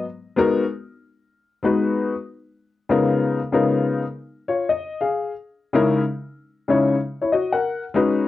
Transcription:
upright piano
0.36 G#3 B3 D#4 F#4 A#4
1.63 G#3 B3 D#4 F#4 B4
2.89 C#3 G#3 B3 D#4 F4 A#4
3.52 C#3 G#3 B3 D#4 F4 A#4
4.48 F4 C#5
4.69 D#5
5.01 G#4 F5
5.73 C#3 G#3 C#4 D#4 E4 A#4
6.68 C#3 G#3 C#4 D#4 E4 C#5
7.22 E4 C#5
7.32 F#4 D#5
7.53 A#4 F#5
7.94 G#3 C#4 D#4 F#4 B4

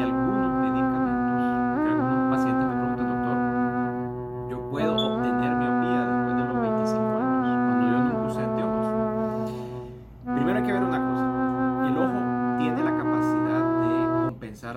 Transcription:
duduk
Already playing: B2 C4
1.07 B3
1.78 D#4
2.01 C4
2.71 B3
2.96 B3
4.77 A3
5.19 B3
6.53 A3
7.22 C4
7.43 B3
8.13 A3
8.34 A3
10.23 B2 B3
10.71 C4
12.09 B3
12.79 D#4
13.02 D#4
13.47 E4

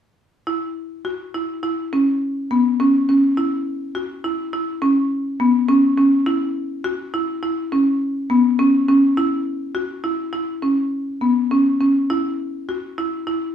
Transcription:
marimba
0.47 E4
1.05 F#4
1.34 E4
1.63 E4
1.93 C#4
2.51 B3
2.80 C#4
3.09 C#4
3.37 E4
3.95 F#4
4.24 E4
4.53 E4
4.82 C#4
5.40 B3
5.69 C#4
5.98 C#4
6.26 E4
6.84 F#4
7.14 E4
7.43 E4
7.72 C#4
8.30 B3
8.59 C#4
8.89 C#4
9.17 E4
9.75 F#4
10.04 E4
10.33 E4
10.62 C#4
11.21 B3
11.51 C#4
11.81 C#4
12.10 E4
12.69 F#4
12.98 E4
13.27 E4

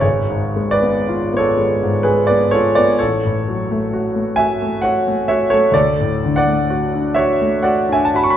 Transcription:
grand piano
0.00 G#1 G#4 C#5
0.30 G#2
0.56 G#3
0.71 B4 D5
0.82 B3
1.09 F4
1.33 B3 C#5
1.38 A4
1.57 G#3
1.83 G#2
2.03 G#3 G#4 B4
2.27 B3 B4 D5
2.51 F4 A4 C#5
2.75 B3 B4 D5
2.99 A1 A4 C#5
3.25 A2
3.48 F#3
3.71 A3
3.93 F#4
4.16 A3
4.36 F#4 E5 G#5
4.62 A3
4.81 F#4 C#5 F#5
5.08 A3
5.28 F#4 C#5 E5
5.50 A3 A4 C#5
5.72 D2 A4 D5
6.00 A2
6.25 D3
6.36 D5 F#5
6.47 A3
6.70 F#4
6.94 D4
7.15 F#4 C#5 E5
7.41 A3
7.63 F#4 D5 F#5
7.89 D4 G#5
7.93 E5
8.05 A5
8.14 F#4 B5
8.24 C#6
8.30 B5

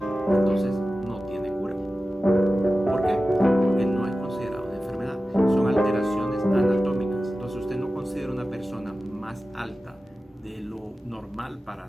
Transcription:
upright piano
Already playing: G#3 D#4 G4 C5 E5
0.27 G3 D4 F#4
0.32 B4
2.23 G3 D4 F#4
2.28 A#4
2.35 B4
2.64 F#4 D5
2.87 G4 E5
3.03 A4 F#5
3.28 F#4 D5
3.40 G3 C4 E4
3.44 B4
5.34 G3 C4 E4
5.39 A4
5.73 G#3 D#4 G4
5.78 C5
6.44 G3
6.50 D4
6.56 F#4
6.62 B4

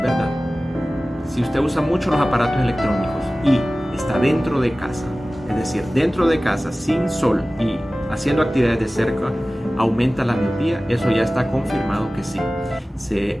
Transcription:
grand piano
0.07 E1 E2 C5 G5
0.74 C4 D4 E4
1.42 C4 D4 E4 G5
1.77 D5
2.11 D1 D2 F#4 D5
2.44 F#5
2.77 F#3 D4 E4 E5
3.46 F#3 D4 E4 D5
3.99 C5
4.13 B1 B2 F#4 D5
4.80 F#3 B3 D4
5.50 F#3 B3 D4 F#5
6.19 E2 B3 D4 G4
6.89 E3 G3 D4 G4 B4 E5
7.58 E3 G3 D4 D5
7.92 C5
8.28 A2 E4 G4 B4
8.95 G3 A3 C4 E4 A4
9.64 G3 A3 C4
10.31 G2 D4 E4 B4
10.98 E3 G3 D4 B4 E5
11.67 E3 G3 D4 B4 D5 G5
12.36 F2 A4 C5 F5
12.71 E5

